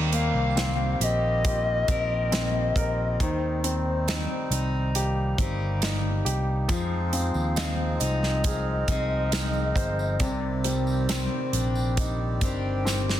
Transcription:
0.00 0.30 D#2 medium
0.00 3.16 D#3 medium
0.00 3.19 D#3 medium
0.00 1.40 G3 medium
0.00 6.64 G3 medium
0.00 0.57 A#3 soft
0.00 3.16 A#3 medium
0.00 4.90 C4 medium
0.00 1.00 D#4 soft
0.00 1.01 G4 medium
0.00 1.42 G4 medium
0.12 1.84 A#3 soft
0.12 0.97 F5 loud
0.12 closed hi-hat medium
0.34 0.96 C2 medium
0.56 2.28 C4 soft
0.56 1.89 C4 medium
0.56 snare medium
0.56 closed hi-hat medium
1.00 1.84 A#1 medium
1.00 1.90 G4 medium
1.00 3.17 D#5 loud
1.00 closed hi-hat medium
1.44 3.19 F4 medium
1.44 3.16 G4 medium
1.44 kick medium
1.44 closed hi-hat medium
1.88 2.72 A#1 medium
1.88 4.07 C4 medium
1.88 4.51 G4 medium
1.88 3.30 A#4 medium
1.88 kick medium
1.88 closed hi-hat medium
2.32 3.17 C4 medium
2.32 snare medium
2.32 closed hi-hat medium
2.76 3.19 A#4 medium
2.76 kick medium
2.76 closed hi-hat medium
3.20 4.25 D#2 loud
3.20 6.73 D#3 medium
3.20 6.66 D#3 medium
3.20 10.16 D#4 medium
3.20 3.62 C5 loud
3.20 kick medium
3.20 closed hi-hat medium
3.64 5.34 C4 soft
3.64 4.48 C5 medium
3.64 closed hi-hat medium
4.08 5.39 C4 medium
4.08 5.78 D#4 medium
4.08 snare loud
4.08 closed hi-hat medium
4.50 5.34 C2 medium
4.50 5.39 D#4 medium
4.50 closed hi-hat medium
4.94 6.67 A#3 medium
4.94 6.23 G4 medium
4.94 closed hi-hat medium
5.38 6.21 G1 medium
5.38 7.56 C4 medium
5.38 8.01 D#4 medium
5.38 6.79 G4 medium
5.38 kick medium
5.38 closed hi-hat medium
5.82 6.66 D#4 medium
5.82 snare loud
5.82 closed hi-hat medium
6.25 6.66 C2 medium
6.25 6.67 G4 medium
6.25 closed hi-hat medium
6.68 7.31 F2 loud
6.68 10.16 F3 medium
6.68 10.20 F3 medium
6.68 10.16 G#3 medium
6.68 13.20 C4 medium
6.68 8.42 G#4 medium
6.68 kick medium
6.68 closed hi-hat medium
6.68 tambourine soft
7.13 8.84 C4 soft
7.13 8.01 F5 loud
7.13 closed hi-hat medium
7.13 tambourine soft
7.34 7.96 D#2 medium
7.34 tambourine soft
7.56 8.88 C4 medium
7.56 9.28 D#4 medium
7.56 snare loud
7.56 closed hi-hat medium
7.56 tambourine medium
8.00 8.84 C2 medium
8.00 8.88 D#4 medium
8.00 10.21 D#5 loud
8.00 closed hi-hat medium
8.00 tambourine soft
8.23 snare soft
8.44 10.17 G#4 medium
8.44 10.18 A#4 medium
8.44 kick loud
8.44 closed hi-hat loud
8.44 tambourine soft
8.88 9.72 C2 medium
8.88 11.10 C4 medium
8.88 11.53 D#4 medium
8.88 10.30 G#4 medium
8.88 kick medium
8.88 closed hi-hat medium
8.88 tambourine soft
9.32 10.18 D#4 medium
9.32 snare loud
9.32 closed hi-hat medium
9.32 tambourine medium
9.53 tambourine soft
9.75 10.17 G1 medium
9.75 10.19 C5 medium
9.75 kick medium
9.75 closed hi-hat medium
9.75 tambourine soft
9.99 tambourine soft
10.20 11.27 C2 medium
10.20 13.20 C3 medium
10.20 13.20 D#3 medium
10.20 13.20 G3 medium
10.20 13.20 G4 medium
10.20 10.65 D5 loud
10.20 13.20 D5 medium
10.20 kick medium
10.20 closed hi-hat medium
10.20 tambourine soft
10.64 12.38 G3 soft
10.64 11.53 C5 medium
10.64 closed hi-hat medium
10.64 tambourine soft
10.87 tambourine soft
11.09 12.42 C4 medium
11.09 12.83 C4 medium
11.09 snare loud
11.09 closed hi-hat medium
11.09 tambourine medium
11.53 12.41 A#1 medium
11.53 12.43 D4 medium
11.53 closed hi-hat medium
11.53 tambourine soft
11.75 tambourine soft
11.97 13.20 D#4 medium
11.97 kick medium
11.97 closed hi-hat medium
11.97 tambourine soft
12.41 13.20 G1 medium
12.41 13.20 C4 medium
12.41 13.20 D4 medium
12.41 13.20 G4 medium
12.41 kick medium
12.41 closed hi-hat medium
12.41 tambourine soft
12.85 13.20 C4 soft
12.85 snare medium
12.85 tambourine medium
13.09 snare medium
13.09 tambourine soft

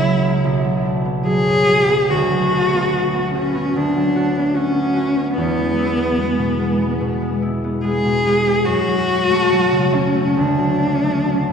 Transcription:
0.00 0.48 C#2 medium
0.00 0.48 C#3 soft
0.00 0.64 F#3 soft
0.00 0.21 A#3 soft
0.00 0.47 C#4 soft
0.00 0.86 E4 medium
0.23 0.47 A#3 soft
0.44 2.14 B1 medium
0.65 1.25 F#3 soft
0.85 4.75 D4 soft
1.05 1.87 B3 soft
1.26 1.67 F#3 soft
1.26 2.12 G#4 medium
1.47 2.14 F#2 soft
1.68 2.30 F#3 soft
1.88 2.72 B3 soft
2.10 3.75 D2 medium
2.10 3.34 F#4 medium
2.31 3.95 F#3 soft
2.52 2.92 F#4 soft
2.73 3.13 B3 soft
2.93 3.34 F#4 medium
3.14 3.53 B3 soft
3.35 3.78 C#4 medium
3.35 4.15 F#4 soft
3.55 4.36 B3 soft
3.76 5.40 D2 soft
3.76 4.56 D4 medium
3.96 5.40 F#3 soft
4.16 4.55 F#4 soft
4.37 4.74 B3 soft
4.55 5.36 C#4 medium
4.55 4.95 F#4 medium
4.75 5.15 B3 soft
4.96 5.40 F#4 soft
5.16 5.97 B3 soft
5.37 8.71 E2 medium
5.37 7.39 B3 medium
5.58 6.17 G#3 soft
5.79 7.41 E4 soft
5.98 6.80 B3 soft
6.19 6.57 G#3 soft
6.38 7.00 B2 soft
6.59 7.21 G#3 soft
6.81 7.63 B3 soft
7.01 8.04 B2 soft
7.22 7.83 G#3 soft
7.42 8.70 E4 soft
7.64 8.45 B3 soft
7.84 8.25 G#3 soft
7.84 8.67 G#4 medium
8.05 8.70 B2 soft
8.26 8.70 G#3 soft
8.46 8.70 B3 soft
8.65 10.40 F#2 medium
8.65 9.96 F#4 medium
8.88 9.51 F#3 soft
9.09 10.41 C#4 soft
9.30 10.14 A3 soft
9.52 9.93 F#3 soft
9.72 10.40 C#3 soft
9.94 10.58 F#3 soft
9.94 10.38 C#4 medium
10.15 11.02 A3 soft
10.37 11.52 D2 soft
10.37 11.52 D4 medium
10.59 11.24 F#3 soft
10.81 11.52 D4 soft
11.04 11.52 A3 soft
11.25 11.52 F#3 soft
11.49 11.52 A2 soft

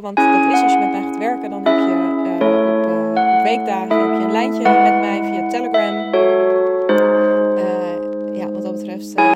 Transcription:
0.17 1.63 C#4 soft
0.17 1.63 E4 soft
0.17 1.63 G#4 soft
0.17 0.53 G#5 medium
0.54 1.62 F#5 medium
1.66 2.39 C#4 soft
1.66 2.39 E4 soft
1.66 2.39 G#4 soft
1.66 2.38 E5 medium
2.41 3.87 A3 soft
2.41 3.87 E4 soft
2.41 3.87 A4 soft
2.41 3.14 C#5 medium
3.17 3.88 F#5 medium
3.90 4.62 A3 soft
3.90 4.62 E4 soft
3.90 4.62 A4 soft
3.90 4.61 E5 medium
4.65 6.09 G#3 soft
4.65 6.09 E4 soft
4.65 6.09 B4 soft
4.65 5.72 F#5 medium
5.74 6.11 E5 medium
6.13 6.86 F#4 medium
6.13 6.86 A4 soft
6.13 6.85 C#5 medium
6.89 9.13 G#3 soft
6.89 9.13 D#4 soft
6.89 9.13 G#4 soft
6.89 8.75 C5 medium
9.18 9.34 E4 soft
9.18 9.34 G#4 soft
9.18 9.34 C#5 soft
9.18 9.34 G#5 medium

